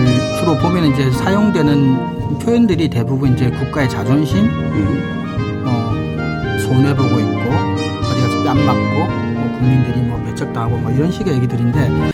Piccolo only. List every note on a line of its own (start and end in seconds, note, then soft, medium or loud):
0.06 0.61 D#6 medium
0.60 0.85 D6 medium
0.86 1.14 C6 medium
1.13 2.72 A#5 medium
3.25 3.49 G5 medium
3.51 3.57 G#5 medium
3.77 3.83 A#5 medium
4.05 4.11 C6 medium
4.31 4.68 C#6 medium
4.71 4.83 C6 medium
4.84 5.26 C#6 medium
5.24 5.37 D#6 medium
5.37 5.43 C6 medium
5.63 5.69 D6 medium
5.91 5.97 D#6 medium
6.17 6.23 F6 medium
6.44 6.81 G6 medium
6.84 6.90 F6 medium
6.97 7.34 D6 medium
7.36 7.48 C6 medium
7.49 7.74 A#5 medium
7.77 8.05 D#6 medium
8.03 8.57 D6 medium
8.55 9.08 C6 medium
9.08 9.14 A#5 medium
9.35 9.41 F5 medium
9.62 9.94 G#5 medium
10.15 11.43 G5 medium
11.48 11.54 G#5 medium
11.74 11.80 A#5 medium
12.00 12.06 C6 medium